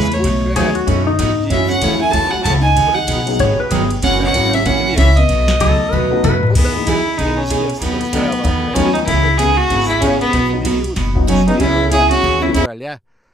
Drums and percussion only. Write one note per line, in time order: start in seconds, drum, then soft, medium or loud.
0.12 ride soft
0.24 kick soft
0.24 ride medium
0.56 kick soft
0.56 hi-hat pedal medium
0.56 ride medium
0.75 ride soft
0.88 kick soft
0.88 ride medium
1.19 kick soft
1.19 hi-hat pedal medium
1.19 ride medium
1.50 kick soft
1.50 ride medium
1.82 kick soft
1.82 hi-hat pedal medium
1.82 ride medium
2.13 kick soft
2.13 ride medium
2.45 kick soft
2.45 hi-hat pedal medium
2.45 ride medium
2.76 kick soft
2.76 ride medium
3.08 kick soft
3.08 hi-hat pedal medium
3.08 ride medium
3.27 ride soft
3.39 kick soft
3.39 ride medium
3.71 kick soft
3.71 hi-hat pedal soft
3.71 ride medium
3.91 ride medium
4.02 kick soft
4.02 ride medium
4.34 kick soft
4.34 hi-hat pedal medium
4.34 ride medium
4.53 ride medium
4.66 kick soft
4.66 ride medium
4.97 kick soft
4.97 hi-hat pedal medium
4.97 ride medium
5.17 ride soft
5.29 kick soft
5.29 ride medium
5.48 snare medium
5.60 kick soft
5.60 hi-hat pedal medium
5.60 ride medium
5.92 high tom soft
6.24 hi-hat pedal medium
6.24 high tom medium
6.43 mid tom medium
6.55 kick medium
6.55 crash medium
6.87 kick soft
6.87 hi-hat pedal soft
6.87 ride medium
7.19 kick soft
7.19 ride medium
7.50 kick soft
7.50 hi-hat pedal medium
7.50 ride medium
7.70 ride soft
7.81 kick soft
7.81 ride medium
8.01 ride soft
8.13 kick soft
8.13 hi-hat pedal medium
8.13 ride medium
8.32 ride soft
8.44 kick soft
8.44 ride medium
8.76 kick soft
8.76 hi-hat pedal medium
8.76 ride medium
8.95 ride soft
9.08 kick soft
9.08 ride medium
9.39 kick soft
9.39 hi-hat pedal medium
9.39 ride medium
9.70 kick soft
9.70 ride medium
10.02 kick soft
10.02 hi-hat pedal medium
10.02 ride medium
10.21 ride soft
10.33 kick soft
10.33 ride medium
10.65 kick soft
10.65 hi-hat pedal medium
10.65 ride medium
10.84 ride soft
10.96 kick soft
10.96 snare soft
10.96 ride medium
11.16 kick medium
11.28 hi-hat pedal medium
11.28 ride medium
11.48 ride soft
11.60 kick soft
11.60 ride medium
11.92 kick soft
11.92 hi-hat pedal medium
11.92 ride medium
12.11 ride medium
12.23 kick soft
12.54 kick soft
12.54 hi-hat pedal medium
12.54 ride medium